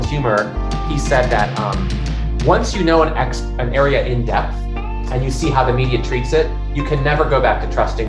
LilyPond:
<<
  \new Staff \with { instrumentName = "Clean electric guitar" } { \time 4/4 \key g \minor \tempo 4 = 89 a'4 g'8 f'2 r8 | bes'2. a'4 | g'4 a'4 c''4. r8 | }
  \new Staff \with { instrumentName = "String section" } { \time 4/4 \key g \minor f'1 | f'1~ | f'1 | }
  \new Staff \with { instrumentName = "Tine electric piano" } { \time 4/4 \key g \minor <a c' ees' g'>8. <a c' ees' g'>4~ <a c' ees' g'>16 r8. <a c' d' a'>4~ <a c' d' a'>16 | <bes d' f' bes'>8. <bes d' f' bes'>2~ <bes d' f' bes'>16 <bes d' f' a'>4 | <c' d' f' a'>8. <c' d' f' a'>2~ <c' d' f' a'>16 <c' d' f' a'>4 | }
  \new Staff \with { instrumentName = "Analog synth bass" } { \clef bass \time 4/4 \key g \minor g,,16 r8 g,,4~ g,,16 d,,8 a,,4. | g,,1 | g,,1 | }
  \new DrumStaff \with { instrumentName = "Drums" } \drummode { \time 4/4 <hh bd>8 hh8 <hh sn>16 sn16 <hh sn>32 <hh sn>32 <hh sn>32 <hh sn>32 <hh sn>16 <hh sn>16 <hh sn>16 <hh sn>16 <hh sn>8 <hh sn>16 sn16 | r4 r4 r4 r4 | r4 r4 r4 r4 | }
>>